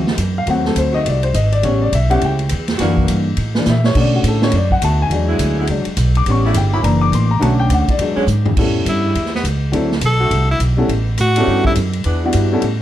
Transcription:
Already playing: D2 D3 A3 C4 F#4
0.07 snare
0.18 F#2, hi-hat pedal, ride
0.38 F5
0.46 D#2 F#3 A3 C4 F#5, ride
0.65 A4, snare
0.75 D2 C5, hi-hat pedal, ride
0.92 D#3 A3 C4 F#4 D#5
1.06 C2 D5, ride
1.23 C5, ride
1.34 G#1 D#5, hi-hat pedal, ride
1.52 D5, ride
1.62 A1 G3 B3 C#4 C#5, ride
1.82 D5
1.92 B1 E5, hi-hat pedal, ride
2.09 E3 G3 A3 B3 C#4 G4 F#5, ride
2.21 C#2 G5, ride
2.39 ride
2.49 E2, hi-hat pedal, ride
2.68 snare, ride
2.78 F#2 E3 A#3 D4 F#4, snare, ride
2.97 kick
3.08 G2, hi-hat pedal, ride
3.37 A2, ride
3.55 E3 A#3 D4, snare
3.65 A#2, snare, hi-hat pedal
3.70 E5
3.84 C#5, snare
3.95 B2 D3 A3 C#4 D5, kick, crash
4.15 F#4
4.23 A2, hi-hat pedal, ride
4.28 A4
4.42 D3 A3 C#4 C#5, snare
4.52 F#2 D5, ride
4.71 F#5, kick
4.82 D2 D3 A3 B3 F#4 A5, hi-hat pedal, ride
5.02 G#5
5.10 E2 F#3 G#3 D4, ride
5.28 D3 G#3 B3 E4
5.39 D2, hi-hat pedal, ride
5.59 D3 G#3 B3 E4
5.67 C#2 F#3 G#3 D4, ride
5.85 muted upright bass stroke, ride
5.97 B1, hi-hat pedal, ride
6.15 D6, ride
6.26 A1 G3 B3 C#4, ride
6.31 C#6
6.45 C#3 G3 A3 E4 E5
6.54 G1 G5, hi-hat pedal, ride
6.72 D3 F#3 A#3 E4 B5
6.82 F#1 E3 A#3 D4 A#5, ride
7.01 D6
7.12 A1 C6, hi-hat pedal, ride
7.31 A#5
7.39 B1 D3 A3 B3 C#4 F#4 A5, ride
7.60 G5
7.70 D2, hi-hat pedal, ride
7.74 F#5
7.88 D5, kick, ride
7.98 E2 F#3 G#3 D4, ride
8.16 D3 G#3 B3 C#4, muted upright bass stroke
8.27 G#2, hi-hat pedal
8.46 floor tom
8.57 A2 G3 B3 C#4 E4 A4, kick, crash
8.85 G2 E4, hi-hat pedal, ride
9.02 C#3 G3 A3 E4
9.15 E2, ride
9.26 snare
9.35 B3, snare
9.44 C#2, hi-hat pedal, ride
9.72 D2 F#3 C4 D4 E4 A4, ride
9.92 snare
10.01 B1, hi-hat pedal, ride
10.06 A4
10.20 D3 A3 C4 F#4
10.31 C2, ride
10.51 E4
10.59 B1, hi-hat pedal, ride
10.77 G3 B3 C#4 E4 A4
10.88 A1, ride
11.17 A2 F#4, hi-hat pedal, ride
11.36 E3 G3 A3 B3 C#4 E4 G4 A4, ride
11.47 G2
11.65 E4, kick
11.75 F#2, hi-hat pedal, ride
11.93 ride
12.04 E2 E3 B3 D4, ride
12.24 G3 B3 D4 E4 F#4
12.33 G2, hi-hat pedal, ride
12.52 G3 B3 C#4 E4 A4
12.62 A2, ride

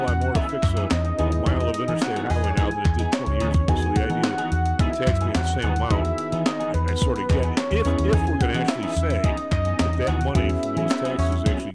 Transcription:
Already playing: B3 C#4 E4 G#4 F#5
0.07 E2, muted clean electric guitar stroke, closed hi-hat
0.20 muted clean electric guitar stroke, closed hi-hat
0.34 E3 B3 D#4 G#4 E5, kick, closed hi-hat
0.48 muted clean electric guitar stroke, closed hi-hat
0.62 F#2, muted clean electric guitar stroke, kick, clap, closed hi-hat
0.76 E3 B3 D#4 G#4, closed hi-hat
0.91 E2 D#5, snare, clap, closed hi-hat
1.04 muted clean electric guitar stroke, closed hi-hat
1.18 D#2 E3 B3 D#4 E4 G#4, closed hi-hat
1.32 muted clean electric guitar stroke, closed hi-hat
1.46 E2 E3 B3 D#4 G#4 D#5, kick, closed hi-hat
1.60 muted clean electric guitar stroke, closed hi-hat
1.74 muted clean electric guitar stroke, closed hi-hat
1.88 E3 B3 D#4 G#4, closed hi-hat
2.02 F#5, muted clean electric guitar stroke, snare, clap, closed hi-hat
2.16 E3 B3 D#4 G#4, closed hi-hat
2.30 E2 G#4 B4 D#5 G#5, muted clean electric guitar stroke, open hi-hat
2.44 muted clean electric guitar stroke, closed hi-hat
2.57 E3 B3 D#4 G#4, kick, closed hi-hat
2.71 muted clean electric guitar stroke, closed hi-hat
2.85 E2, muted clean electric guitar stroke, kick, clap, closed hi-hat
2.99 E3 B3 D#4 G#4, closed hi-hat
3.13 C#5, snare, clap, closed hi-hat
3.26 C#2, muted clean electric guitar stroke, closed hi-hat
3.40 D2 E3 B3 D#4 G#4, closed hi-hat
3.54 D#2, muted clean electric guitar stroke, kick, closed hi-hat
3.68 E2 D#3 E3 B3 D#4 F#4 G#4 G#5, kick, closed hi-hat
3.82 muted clean electric guitar stroke, closed hi-hat
3.96 F#5, muted clean electric guitar stroke, kick, closed hi-hat
4.10 E3 B3 D#4 G#4, closed hi-hat
4.24 snare, clap, closed hi-hat
4.38 E3 B3 D#4 G#4, closed hi-hat
4.52 E2, closed hi-hat
4.66 muted clean electric guitar stroke, closed hi-hat
4.79 E3 B3 D#4 G#4 E5, kick, closed hi-hat
4.93 muted clean electric guitar stroke, closed hi-hat
5.07 F#2, muted clean electric guitar stroke, kick, clap, closed hi-hat
5.21 E3 B3 D#4 G#4, closed hi-hat
5.35 E2 F#5, snare, clap, closed hi-hat
5.49 muted clean electric guitar stroke, closed hi-hat
5.62 D#2 E3 B3 D#4 G#4, closed hi-hat
5.76 muted clean electric guitar stroke, closed hi-hat
5.90 E2 D#3 E3 B3 D#4 F#4 G#4 E5, kick, closed hi-hat
6.05 muted clean electric guitar stroke, closed hi-hat
6.18 muted clean electric guitar stroke, closed hi-hat
6.32 E3 B3 D#4 G#4, closed hi-hat
6.46 D#5, snare, clap, closed hi-hat
6.59 E3 B3 D#4 G#4, closed hi-hat
6.74 E2 B4, muted clean electric guitar stroke, closed hi-hat
6.88 muted clean electric guitar stroke, closed hi-hat
7.02 muted clean electric guitar stroke, kick, closed hi-hat
7.16 muted clean electric guitar stroke, closed hi-hat
7.29 E2 E3 B3 D#4 G#4, kick, clap, closed hi-hat
7.43 E3 B3 D#4 G#4, closed hi-hat
7.57 C#5, snare, clap, closed hi-hat
7.71 D#2, muted clean electric guitar stroke, closed hi-hat
7.84 E2 E3 B3 C#4 D#4 E4 G#4, closed hi-hat
7.99 D#2, muted clean electric guitar stroke, closed hi-hat
8.13 E3 B3 D#4 G#4 G#5, kick, closed hi-hat
8.27 muted clean electric guitar stroke, closed hi-hat
8.41 F#5, muted clean electric guitar stroke, kick, closed hi-hat
8.54 E3 B3 D#4 G#4, closed hi-hat
8.68 E5, muted clean electric guitar stroke, snare, clap, closed hi-hat
8.83 E3 B3 D#4 G#4, closed hi-hat
8.96 E2, muted clean electric guitar stroke, closed hi-hat
9.10 muted clean electric guitar stroke, closed hi-hat
9.24 E3 B3 D#4 G#4 D#5, kick, closed hi-hat
9.37 muted clean electric guitar stroke, closed hi-hat
9.51 F#2 D#5, muted clean electric guitar stroke, kick, clap, closed hi-hat
9.65 E3 B3 D#4 G#4, closed hi-hat
9.79 E2, snare, clap, closed hi-hat
9.93 muted clean electric guitar stroke, closed hi-hat
10.07 D#2 E3 B3 D#4 G#4 F#5, closed hi-hat
10.21 muted clean electric guitar stroke, closed hi-hat
10.35 E2 F#3 B3 C#4 F#4 G#4 E5, kick, closed hi-hat
10.49 muted clean electric guitar stroke, closed hi-hat
10.63 muted clean electric guitar stroke, closed hi-hat
10.77 E3 F#3 B3 C#4 G#4, closed hi-hat
10.91 muted clean electric guitar stroke, snare, clap, closed hi-hat
11.04 F#3 B3 C#4 G#4, closed hi-hat
11.18 E2 F#4 G#4 C#5, open hi-hat
11.32 muted clean electric guitar stroke, closed hi-hat
11.46 F#3 B3 C#4 G#4, kick, closed hi-hat
11.60 muted clean electric guitar stroke, closed hi-hat

